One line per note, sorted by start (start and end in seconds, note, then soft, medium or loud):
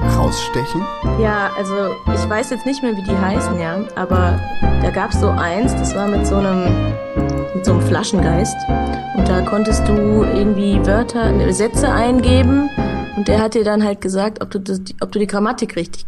0.00 0.22 A#1 medium
0.00 0.23 A#1 medium
0.00 0.23 A#2 medium
0.00 0.23 D3 medium
0.00 0.23 A#3 medium
0.00 0.23 C4 soft
0.00 0.23 F4 medium
0.00 0.26 C5 medium
0.00 0.53 A5 medium
0.27 0.75 A#4 medium
0.52 1.04 A#5 medium
0.80 1.03 D5 medium
1.02 1.25 C2 medium
1.02 1.25 C3 medium
1.02 1.25 E3 medium
1.02 1.25 G3 medium
1.02 1.25 C4 medium
1.02 1.26 G4 medium
1.02 2.08 C6 medium
1.07 1.14 E5 medium
1.26 1.31 E5 medium
1.33 1.84 D5 medium
1.83 1.94 E5 medium
2.06 2.25 F2 medium
2.06 2.23 E3 medium
2.06 2.23 F3 medium
2.06 2.23 A3 medium
2.06 2.24 C5 medium
2.06 2.24 E5 medium
2.06 2.24 F5 medium
2.06 3.60 A5 medium
3.08 3.27 F2 medium
3.08 3.25 E3 medium
3.08 3.25 F3 medium
3.08 3.25 A3 medium
3.08 3.25 C5 medium
3.08 3.25 E5 medium
3.08 3.25 F5 medium
3.33 3.53 F2 medium
3.33 3.50 E3 medium
3.33 3.50 F3 medium
3.33 3.50 A3 medium
3.33 3.51 C5 medium
3.33 3.51 E5 medium
3.33 3.51 F5 medium
3.61 3.88 D5 medium
3.87 3.98 C5 medium
3.99 4.13 C5 medium
4.10 4.32 F2 medium
4.10 4.33 F2 medium
4.10 4.32 F3 medium
4.10 4.32 G#3 medium
4.10 4.33 C4 medium
4.10 4.32 G4 medium
4.10 5.15 G#5 medium
4.62 4.83 C2 medium
4.62 4.84 C2 medium
4.62 4.84 C3 medium
4.62 4.84 F3 medium
4.62 4.84 G#3 medium
4.62 4.84 C4 medium
4.62 4.84 G4 medium
5.13 5.34 F2 medium
5.13 5.35 F2 medium
5.13 5.35 F3 medium
5.13 5.35 G#3 medium
5.13 5.35 C4 medium
5.13 5.35 G4 medium
5.13 5.40 G5 medium
5.38 5.91 F5 medium
5.64 5.85 C2 medium
5.64 5.86 C2 medium
5.64 5.86 C3 medium
5.64 5.86 F3 medium
5.64 5.86 G#3 medium
5.64 5.86 C4 medium
5.64 5.86 G4 medium
5.90 6.15 E5 medium
6.14 6.36 C#2 medium
6.14 6.37 C#3 medium
6.14 6.36 D#3 medium
6.14 6.37 G#3 medium
6.14 6.36 C#4 medium
6.14 6.37 G#4 medium
6.14 6.42 F5 medium
6.41 6.54 D#5 medium
6.53 6.69 F5 medium
6.65 6.87 G#1 medium
6.65 6.87 G#2 medium
6.65 6.87 D#3 medium
6.65 6.87 G#3 medium
6.65 6.87 C#4 medium
6.65 6.87 G#4 medium
6.65 6.92 D#5 medium
6.91 7.68 C#5 medium
7.16 7.38 C#2 medium
7.16 7.38 C#3 medium
7.16 7.38 D#3 medium
7.16 7.38 G#3 medium
7.16 7.38 C#4 medium
7.16 7.38 G#4 medium
7.66 7.88 G#1 medium
7.66 7.89 G#1 medium
7.66 7.88 G#2 medium
7.66 7.88 D#3 medium
7.66 7.88 G#3 medium
7.66 7.88 C#4 medium
7.66 7.89 G#4 medium
7.66 7.95 C5 medium
7.94 8.05 A#4 medium
8.05 8.18 A#4 medium
8.17 8.39 C#2 medium
8.17 8.40 C#2 medium
8.17 8.39 C#3 medium
8.17 8.39 A#3 medium
8.17 8.39 C4 medium
8.17 8.40 F4 medium
8.17 9.19 G5 medium
8.68 8.90 C#2 medium
8.68 8.90 C#3 medium
8.68 8.90 A#3 medium
8.68 8.90 C4 medium
8.68 8.90 F4 medium
9.18 9.41 C#2 medium
9.18 9.40 C#3 medium
9.18 9.40 A#3 medium
9.18 9.41 C4 medium
9.18 9.41 F4 medium
9.18 9.46 F5 medium
9.45 9.98 E5 medium
9.69 9.92 C#2 medium
9.69 9.92 C#3 medium
9.69 9.91 A#3 medium
9.69 9.91 C4 medium
9.69 9.92 F4 medium
9.97 10.21 C#5 medium
10.01 10.08 A1 soft
10.08 10.15 A#1 medium
10.08 10.13 A#1 medium
10.14 10.20 B1 medium
10.14 10.22 B1 medium
10.21 10.42 C2 medium
10.21 10.43 C2 medium
10.21 10.43 C3 medium
10.21 10.43 E3 medium
10.21 10.42 G3 medium
10.21 10.43 C4 medium
10.21 10.43 G4 medium
10.21 10.45 E5 medium
10.47 10.62 C5 medium
10.61 10.76 C#5 medium
10.72 10.94 G1 medium
10.72 10.94 G2 medium
10.72 10.94 E3 medium
10.72 10.94 G3 medium
10.72 10.94 C4 medium
10.72 10.94 G4 medium
10.72 11.00 C5 medium
10.99 11.79 A#4 medium
11.22 11.44 C2 medium
11.22 11.45 C2 medium
11.22 11.45 C3 medium
11.22 11.45 E3 medium
11.22 11.45 G3 medium
11.22 11.45 C4 medium
11.22 11.46 G4 medium
11.74 11.96 G1 medium
11.74 11.97 G2 medium
11.74 11.96 E3 medium
11.74 11.96 G3 medium
11.74 11.96 C4 medium
11.74 11.96 G4 medium
11.74 12.03 C#5 medium
12.01 12.13 C5 medium
12.07 12.12 D2 soft
12.07 12.14 D2 soft
12.13 12.18 D#2 medium
12.13 12.20 D#2 medium
12.13 12.29 C5 medium
12.19 12.25 E2 medium
12.19 12.27 E2 medium
12.26 12.47 F2 medium
12.26 12.48 F2 medium
12.26 12.48 F3 medium
12.26 12.48 G#3 medium
12.26 12.48 C4 medium
12.26 12.48 G#4 medium
12.26 13.30 G#5 medium
12.77 12.98 C2 medium
12.77 12.99 C2 medium
12.77 12.98 C3 medium
12.77 12.98 F3 medium
12.77 12.99 G#3 medium
12.77 12.99 C4 medium
12.77 12.99 G#4 medium
13.28 13.41 F2 medium
13.28 13.41 F3 medium
13.28 13.41 G#3 medium
13.28 13.41 C4 medium
13.28 13.41 G#4 medium
13.28 13.41 G5 medium